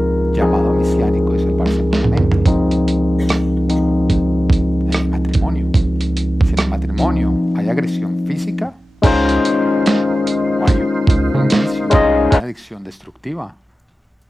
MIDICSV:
0, 0, Header, 1, 5, 480
1, 0, Start_track
1, 0, Key_signature, -5, "major"
1, 0, Tempo, 821918
1, 1435, Time_signature, 4, 2, 24, 8
1, 7251, End_track
2, 0, Start_track
2, 0, Title_t, "Tonewheel organ"
2, 0, Program_c, 0, 16
2, 5280, Note_on_c, 0, 65, 69
2, 5282, Note_on_c, 0, 63, 58
2, 5282, Note_on_c, 0, 72, 63
2, 5286, Note_on_c, 0, 51, 62
2, 7251, Note_off_c, 0, 51, 0
2, 7251, Note_off_c, 0, 63, 0
2, 7251, Note_off_c, 0, 65, 0
2, 7251, Note_off_c, 0, 72, 0
2, 7251, End_track
3, 0, Start_track
3, 0, Title_t, "Tine electric piano"
3, 0, Program_c, 1, 4
3, 0, Control_c, 1, 64, 127
3, 0, Note_on_c, 1, 53, 42
3, 0, Note_on_c, 1, 60, 37
3, 0, Note_on_c, 1, 63, 45
3, 0, Note_on_c, 1, 70, 82
3, 213, Note_off_c, 1, 70, 0
3, 242, Note_on_c, 1, 68, 65
3, 243, Note_off_c, 1, 53, 0
3, 243, Note_on_c, 1, 53, 41
3, 245, Note_off_c, 1, 60, 0
3, 245, Note_on_c, 1, 60, 40
3, 248, Note_off_c, 1, 63, 0
3, 248, Note_on_c, 1, 63, 46
3, 578, Note_off_c, 1, 53, 0
3, 579, Note_off_c, 1, 60, 0
3, 581, Note_off_c, 1, 63, 0
3, 1175, Note_off_c, 1, 68, 0
3, 1435, Note_on_c, 1, 53, 45
3, 1443, Note_on_c, 1, 60, 43
3, 1444, Note_on_c, 1, 63, 52
3, 2131, Note_off_c, 1, 53, 0
3, 2136, Note_off_c, 1, 60, 0
3, 2136, Note_off_c, 1, 63, 0
3, 2156, Note_on_c, 1, 53, 36
3, 2159, Note_on_c, 1, 60, 33
3, 2161, Note_on_c, 1, 63, 41
3, 2372, Note_off_c, 1, 53, 0
3, 2374, Note_off_c, 1, 60, 0
3, 2375, Note_off_c, 1, 63, 0
3, 4078, Note_on_c, 1, 53, 44
3, 4081, Note_on_c, 1, 60, 39
3, 4085, Note_on_c, 1, 63, 49
3, 4416, Note_off_c, 1, 53, 0
3, 4417, Note_off_c, 1, 60, 0
3, 4420, Note_off_c, 1, 63, 0
3, 5043, Control_c, 1, 64, 0
3, 5269, Note_on_c, 1, 56, 80
3, 5275, Note_on_c, 1, 61, 75
3, 5283, Note_on_c, 1, 63, 82
3, 5289, Note_on_c, 1, 65, 73
3, 5296, Note_on_c, 1, 72, 100
3, 5393, Control_c, 1, 64, 127
3, 6016, Note_off_c, 1, 56, 0
3, 6020, Note_off_c, 1, 61, 0
3, 6023, Note_off_c, 1, 63, 0
3, 6027, Note_off_c, 1, 65, 0
3, 6030, Note_off_c, 1, 72, 0
3, 6950, Note_on_c, 1, 56, 89
3, 6957, Note_on_c, 1, 61, 78
3, 6965, Note_on_c, 1, 63, 77
3, 6968, Note_on_c, 1, 65, 77
3, 6976, Note_on_c, 1, 75, 94
3, 7150, Note_off_c, 1, 56, 0
3, 7153, Note_off_c, 1, 61, 0
3, 7157, Note_off_c, 1, 63, 0
3, 7159, Note_off_c, 1, 65, 0
3, 7163, Note_off_c, 1, 75, 0
3, 7187, Note_on_c, 1, 56, 79
3, 7196, Note_on_c, 1, 61, 78
3, 7202, Note_on_c, 1, 63, 81
3, 7210, Note_on_c, 1, 65, 77
3, 7215, Note_on_c, 1, 71, 72
3, 7251, Note_off_c, 1, 56, 0
3, 7251, Note_off_c, 1, 61, 0
3, 7251, Note_off_c, 1, 63, 0
3, 7251, Note_off_c, 1, 65, 0
3, 7251, Note_off_c, 1, 71, 0
3, 7251, End_track
4, 0, Start_track
4, 0, Title_t, "Analog synth bass"
4, 0, Program_c, 2, 38
4, 0, Note_on_c, 2, 37, 71
4, 1416, Note_off_c, 2, 37, 0
4, 1438, Note_on_c, 2, 37, 78
4, 3333, Note_off_c, 2, 37, 0
4, 3356, Note_on_c, 2, 37, 72
4, 4293, Note_off_c, 2, 37, 0
4, 5282, Note_on_c, 2, 37, 100
4, 5480, Note_off_c, 2, 37, 0
4, 6472, Note_on_c, 2, 37, 92
4, 6596, Note_off_c, 2, 37, 0
4, 6625, Note_on_c, 2, 49, 95
4, 6702, Note_off_c, 2, 49, 0
4, 6969, Note_on_c, 2, 36, 97
4, 7164, Note_off_c, 2, 36, 0
4, 7200, Note_on_c, 2, 37, 99
4, 7251, Note_off_c, 2, 37, 0
4, 7251, End_track
5, 0, Start_track
5, 0, Title_t, "Drums"
5, 970, Note_on_c, 9, 38, 44
5, 1028, Note_off_c, 9, 38, 0
5, 1126, Note_on_c, 9, 38, 66
5, 1185, Note_off_c, 9, 38, 0
5, 1193, Note_on_c, 9, 45, 66
5, 1252, Note_off_c, 9, 45, 0
5, 1269, Note_on_c, 9, 43, 81
5, 1328, Note_off_c, 9, 43, 0
5, 1352, Note_on_c, 9, 43, 70
5, 1410, Note_off_c, 9, 43, 0
5, 1434, Note_on_c, 9, 36, 75
5, 1435, Note_on_c, 9, 42, 72
5, 1492, Note_off_c, 9, 36, 0
5, 1493, Note_off_c, 9, 42, 0
5, 1584, Note_on_c, 9, 42, 39
5, 1643, Note_off_c, 9, 42, 0
5, 1681, Note_on_c, 9, 42, 55
5, 1740, Note_off_c, 9, 42, 0
5, 1922, Note_on_c, 9, 42, 59
5, 1930, Note_on_c, 9, 37, 90
5, 1980, Note_off_c, 9, 42, 0
5, 1988, Note_off_c, 9, 37, 0
5, 2159, Note_on_c, 9, 42, 48
5, 2217, Note_off_c, 9, 42, 0
5, 2392, Note_on_c, 9, 36, 66
5, 2392, Note_on_c, 9, 42, 70
5, 2450, Note_off_c, 9, 36, 0
5, 2451, Note_off_c, 9, 42, 0
5, 2625, Note_on_c, 9, 36, 76
5, 2642, Note_on_c, 9, 42, 58
5, 2683, Note_off_c, 9, 36, 0
5, 2700, Note_off_c, 9, 42, 0
5, 2874, Note_on_c, 9, 42, 69
5, 2887, Note_on_c, 9, 37, 85
5, 2933, Note_off_c, 9, 42, 0
5, 2945, Note_off_c, 9, 37, 0
5, 3116, Note_on_c, 9, 42, 55
5, 3125, Note_on_c, 9, 36, 76
5, 3174, Note_off_c, 9, 42, 0
5, 3183, Note_off_c, 9, 36, 0
5, 3354, Note_on_c, 9, 36, 87
5, 3360, Note_on_c, 9, 42, 63
5, 3412, Note_off_c, 9, 36, 0
5, 3418, Note_off_c, 9, 42, 0
5, 3508, Note_on_c, 9, 42, 42
5, 3566, Note_off_c, 9, 42, 0
5, 3601, Note_on_c, 9, 42, 58
5, 3660, Note_off_c, 9, 42, 0
5, 3742, Note_on_c, 9, 36, 75
5, 3801, Note_off_c, 9, 36, 0
5, 3839, Note_on_c, 9, 42, 59
5, 3846, Note_on_c, 9, 37, 93
5, 3897, Note_off_c, 9, 42, 0
5, 3905, Note_off_c, 9, 37, 0
5, 4076, Note_on_c, 9, 42, 50
5, 4134, Note_off_c, 9, 42, 0
5, 5277, Note_on_c, 9, 36, 91
5, 5278, Note_on_c, 9, 49, 85
5, 5281, Note_on_c, 9, 42, 80
5, 5335, Note_off_c, 9, 36, 0
5, 5337, Note_off_c, 9, 49, 0
5, 5339, Note_off_c, 9, 42, 0
5, 5426, Note_on_c, 9, 42, 45
5, 5484, Note_off_c, 9, 42, 0
5, 5520, Note_on_c, 9, 42, 69
5, 5578, Note_off_c, 9, 42, 0
5, 5759, Note_on_c, 9, 42, 78
5, 5767, Note_on_c, 9, 38, 110
5, 5817, Note_off_c, 9, 42, 0
5, 5825, Note_off_c, 9, 38, 0
5, 5998, Note_on_c, 9, 42, 61
5, 6057, Note_off_c, 9, 42, 0
5, 6235, Note_on_c, 9, 36, 78
5, 6235, Note_on_c, 9, 42, 86
5, 6293, Note_off_c, 9, 36, 0
5, 6294, Note_off_c, 9, 42, 0
5, 6468, Note_on_c, 9, 36, 94
5, 6482, Note_on_c, 9, 42, 60
5, 6526, Note_off_c, 9, 36, 0
5, 6541, Note_off_c, 9, 42, 0
5, 6717, Note_on_c, 9, 42, 82
5, 6730, Note_on_c, 9, 38, 108
5, 6776, Note_off_c, 9, 42, 0
5, 6788, Note_off_c, 9, 38, 0
5, 6955, Note_on_c, 9, 42, 68
5, 6966, Note_on_c, 9, 36, 88
5, 7014, Note_off_c, 9, 42, 0
5, 7025, Note_off_c, 9, 36, 0
5, 7196, Note_on_c, 9, 36, 93
5, 7197, Note_on_c, 9, 42, 84
5, 7251, Note_off_c, 9, 36, 0
5, 7251, Note_off_c, 9, 42, 0
5, 7251, End_track
0, 0, End_of_file